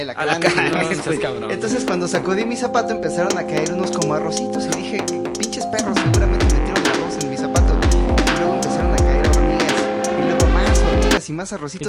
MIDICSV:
0, 0, Header, 1, 6, 480
1, 0, Start_track
1, 0, Key_signature, -4, "minor"
1, 0, Tempo, 355030
1, 625, Time_signature, 4, 2, 24, 8
1, 15107, End_track
2, 0, Start_track
2, 0, Title_t, "Analog synth pad"
2, 0, Program_c, 0, 89
2, 625, Note_on_c, 0, 79, 87
2, 627, Note_on_c, 0, 56, 78
2, 627, Note_on_c, 0, 72, 77
2, 628, Note_on_c, 0, 65, 73
2, 8251, Note_off_c, 0, 79, 0
2, 8252, Note_off_c, 0, 56, 0
2, 8252, Note_off_c, 0, 65, 0
2, 8252, Note_off_c, 0, 72, 0
2, 8298, Note_on_c, 0, 79, 75
2, 8299, Note_on_c, 0, 72, 91
2, 8300, Note_on_c, 0, 56, 82
2, 8303, Note_on_c, 0, 65, 76
2, 15107, Note_off_c, 0, 56, 0
2, 15107, Note_off_c, 0, 65, 0
2, 15107, Note_off_c, 0, 72, 0
2, 15107, Note_off_c, 0, 79, 0
2, 15107, End_track
3, 0, Start_track
3, 0, Title_t, "Kalimba"
3, 0, Program_c, 1, 108
3, 626, Note_on_c, 1, 65, 94
3, 766, Note_off_c, 1, 65, 0
3, 1583, Note_on_c, 1, 68, 73
3, 2281, Note_off_c, 1, 68, 0
3, 2303, Note_on_c, 1, 60, 94
3, 2444, Note_off_c, 1, 60, 0
3, 3023, Note_on_c, 1, 65, 70
3, 3252, Note_off_c, 1, 65, 0
3, 3747, Note_on_c, 1, 77, 73
3, 4442, Note_off_c, 1, 77, 0
3, 4468, Note_on_c, 1, 65, 91
3, 4607, Note_off_c, 1, 65, 0
3, 5429, Note_on_c, 1, 68, 80
3, 6124, Note_off_c, 1, 68, 0
3, 6149, Note_on_c, 1, 60, 92
3, 6287, Note_off_c, 1, 60, 0
3, 6866, Note_on_c, 1, 65, 74
3, 7094, Note_off_c, 1, 65, 0
3, 7586, Note_on_c, 1, 77, 75
3, 8282, Note_off_c, 1, 77, 0
3, 8301, Note_on_c, 1, 65, 99
3, 8444, Note_off_c, 1, 65, 0
3, 9260, Note_on_c, 1, 68, 77
3, 9959, Note_off_c, 1, 68, 0
3, 9983, Note_on_c, 1, 60, 91
3, 10124, Note_off_c, 1, 60, 0
3, 10704, Note_on_c, 1, 65, 75
3, 10933, Note_off_c, 1, 65, 0
3, 11423, Note_on_c, 1, 77, 78
3, 12121, Note_off_c, 1, 77, 0
3, 12140, Note_on_c, 1, 65, 95
3, 12283, Note_off_c, 1, 65, 0
3, 13100, Note_on_c, 1, 68, 78
3, 13799, Note_off_c, 1, 68, 0
3, 13821, Note_on_c, 1, 60, 95
3, 13963, Note_off_c, 1, 60, 0
3, 14545, Note_on_c, 1, 65, 78
3, 14773, Note_off_c, 1, 65, 0
3, 15107, End_track
4, 0, Start_track
4, 0, Title_t, "Detuned saw bass"
4, 0, Program_c, 2, 39
4, 8301, Note_on_c, 2, 29, 97
4, 9248, Note_off_c, 2, 29, 0
4, 9262, Note_on_c, 2, 32, 85
4, 9485, Note_off_c, 2, 32, 0
4, 9502, Note_on_c, 2, 27, 87
4, 9725, Note_off_c, 2, 27, 0
4, 10221, Note_on_c, 2, 29, 98
4, 11168, Note_off_c, 2, 29, 0
4, 11427, Note_on_c, 2, 36, 82
4, 12131, Note_off_c, 2, 36, 0
4, 12140, Note_on_c, 2, 29, 95
4, 13087, Note_off_c, 2, 29, 0
4, 13106, Note_on_c, 2, 27, 77
4, 14051, Note_off_c, 2, 27, 0
4, 14062, Note_on_c, 2, 29, 99
4, 15009, Note_off_c, 2, 29, 0
4, 15107, End_track
5, 0, Start_track
5, 0, Title_t, "Riser"
5, 0, Program_c, 3, 103
5, 8302, Note_on_c, 3, 60, 80
5, 15107, Note_off_c, 3, 60, 0
5, 15107, End_track
6, 0, Start_track
6, 0, Title_t, "Drums"
6, 623, Note_on_c, 9, 36, 102
6, 758, Note_off_c, 9, 36, 0
6, 987, Note_on_c, 9, 36, 95
6, 1122, Note_off_c, 9, 36, 0
6, 1343, Note_on_c, 9, 36, 57
6, 1478, Note_off_c, 9, 36, 0
6, 2541, Note_on_c, 9, 36, 112
6, 2676, Note_off_c, 9, 36, 0
6, 2905, Note_on_c, 9, 36, 105
6, 3041, Note_off_c, 9, 36, 0
6, 3261, Note_on_c, 9, 36, 59
6, 3396, Note_off_c, 9, 36, 0
6, 4465, Note_on_c, 9, 36, 114
6, 4468, Note_on_c, 9, 42, 76
6, 4600, Note_off_c, 9, 36, 0
6, 4603, Note_off_c, 9, 42, 0
6, 4831, Note_on_c, 9, 36, 106
6, 4951, Note_on_c, 9, 42, 62
6, 4966, Note_off_c, 9, 36, 0
6, 5086, Note_off_c, 9, 42, 0
6, 5186, Note_on_c, 9, 36, 60
6, 5315, Note_on_c, 9, 42, 37
6, 5321, Note_off_c, 9, 36, 0
6, 5430, Note_off_c, 9, 42, 0
6, 5430, Note_on_c, 9, 42, 78
6, 5566, Note_off_c, 9, 42, 0
6, 5907, Note_on_c, 9, 42, 61
6, 6042, Note_off_c, 9, 42, 0
6, 6385, Note_on_c, 9, 36, 118
6, 6386, Note_on_c, 9, 42, 70
6, 6521, Note_off_c, 9, 36, 0
6, 6521, Note_off_c, 9, 42, 0
6, 6748, Note_on_c, 9, 36, 105
6, 6866, Note_on_c, 9, 42, 59
6, 6884, Note_off_c, 9, 36, 0
6, 7001, Note_off_c, 9, 42, 0
6, 7103, Note_on_c, 9, 36, 63
6, 7231, Note_on_c, 9, 42, 36
6, 7238, Note_off_c, 9, 36, 0
6, 7343, Note_off_c, 9, 42, 0
6, 7343, Note_on_c, 9, 42, 76
6, 7471, Note_off_c, 9, 42, 0
6, 7471, Note_on_c, 9, 42, 32
6, 7606, Note_off_c, 9, 42, 0
6, 7825, Note_on_c, 9, 42, 61
6, 7825, Note_on_c, 9, 48, 60
6, 7948, Note_off_c, 9, 48, 0
6, 7948, Note_on_c, 9, 48, 62
6, 7960, Note_off_c, 9, 42, 0
6, 8064, Note_on_c, 9, 38, 84
6, 8084, Note_off_c, 9, 48, 0
6, 8188, Note_on_c, 9, 45, 79
6, 8199, Note_off_c, 9, 38, 0
6, 8299, Note_on_c, 9, 36, 110
6, 8302, Note_on_c, 9, 42, 77
6, 8323, Note_off_c, 9, 45, 0
6, 8434, Note_off_c, 9, 36, 0
6, 8438, Note_off_c, 9, 42, 0
6, 8662, Note_on_c, 9, 36, 104
6, 8666, Note_on_c, 9, 40, 56
6, 8783, Note_on_c, 9, 42, 63
6, 8798, Note_off_c, 9, 36, 0
6, 8802, Note_off_c, 9, 40, 0
6, 8919, Note_off_c, 9, 42, 0
6, 9147, Note_on_c, 9, 40, 83
6, 9262, Note_on_c, 9, 38, 113
6, 9262, Note_on_c, 9, 42, 81
6, 9282, Note_off_c, 9, 40, 0
6, 9387, Note_off_c, 9, 42, 0
6, 9387, Note_on_c, 9, 40, 73
6, 9387, Note_on_c, 9, 42, 35
6, 9397, Note_off_c, 9, 38, 0
6, 9522, Note_off_c, 9, 40, 0
6, 9522, Note_off_c, 9, 42, 0
6, 9744, Note_on_c, 9, 42, 64
6, 9879, Note_off_c, 9, 42, 0
6, 10219, Note_on_c, 9, 36, 115
6, 10221, Note_on_c, 9, 42, 78
6, 10354, Note_off_c, 9, 36, 0
6, 10357, Note_off_c, 9, 42, 0
6, 10584, Note_on_c, 9, 36, 107
6, 10588, Note_on_c, 9, 40, 55
6, 10701, Note_on_c, 9, 42, 64
6, 10719, Note_off_c, 9, 36, 0
6, 10723, Note_off_c, 9, 40, 0
6, 10836, Note_off_c, 9, 42, 0
6, 10939, Note_on_c, 9, 36, 61
6, 11065, Note_on_c, 9, 40, 83
6, 11074, Note_off_c, 9, 36, 0
6, 11181, Note_on_c, 9, 38, 118
6, 11181, Note_on_c, 9, 42, 79
6, 11200, Note_off_c, 9, 40, 0
6, 11305, Note_off_c, 9, 42, 0
6, 11305, Note_on_c, 9, 42, 35
6, 11316, Note_off_c, 9, 38, 0
6, 11440, Note_off_c, 9, 42, 0
6, 11662, Note_on_c, 9, 42, 66
6, 11797, Note_off_c, 9, 42, 0
6, 11900, Note_on_c, 9, 36, 60
6, 12035, Note_off_c, 9, 36, 0
6, 12139, Note_on_c, 9, 36, 121
6, 12141, Note_on_c, 9, 42, 81
6, 12275, Note_off_c, 9, 36, 0
6, 12276, Note_off_c, 9, 42, 0
6, 12504, Note_on_c, 9, 36, 111
6, 12506, Note_on_c, 9, 40, 51
6, 12618, Note_on_c, 9, 42, 63
6, 12639, Note_off_c, 9, 36, 0
6, 12641, Note_off_c, 9, 40, 0
6, 12753, Note_off_c, 9, 42, 0
6, 12986, Note_on_c, 9, 40, 76
6, 13098, Note_on_c, 9, 38, 127
6, 13098, Note_on_c, 9, 42, 82
6, 13121, Note_off_c, 9, 40, 0
6, 13222, Note_off_c, 9, 42, 0
6, 13222, Note_on_c, 9, 40, 75
6, 13222, Note_on_c, 9, 42, 36
6, 13234, Note_off_c, 9, 38, 0
6, 13358, Note_off_c, 9, 40, 0
6, 13358, Note_off_c, 9, 42, 0
6, 13578, Note_on_c, 9, 42, 64
6, 13713, Note_off_c, 9, 42, 0
6, 14059, Note_on_c, 9, 42, 79
6, 14061, Note_on_c, 9, 36, 124
6, 14194, Note_off_c, 9, 42, 0
6, 14196, Note_off_c, 9, 36, 0
6, 14425, Note_on_c, 9, 36, 110
6, 14427, Note_on_c, 9, 40, 51
6, 14539, Note_on_c, 9, 42, 62
6, 14560, Note_off_c, 9, 36, 0
6, 14562, Note_off_c, 9, 40, 0
6, 14675, Note_off_c, 9, 42, 0
6, 14781, Note_on_c, 9, 36, 63
6, 14903, Note_on_c, 9, 42, 38
6, 14916, Note_off_c, 9, 36, 0
6, 15020, Note_off_c, 9, 42, 0
6, 15020, Note_on_c, 9, 38, 120
6, 15020, Note_on_c, 9, 42, 80
6, 15107, Note_off_c, 9, 38, 0
6, 15107, Note_off_c, 9, 42, 0
6, 15107, End_track
0, 0, End_of_file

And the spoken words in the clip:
alacranes. No, cabrón. Entonces cuando sacudí mi zapato empezaron a caer unos como arrocitos y dije, pinches perros seguramente metieron arroz en mi zapato. Y luego empezaron a caer hormigas y luego más hormigas y más Y arrocitos.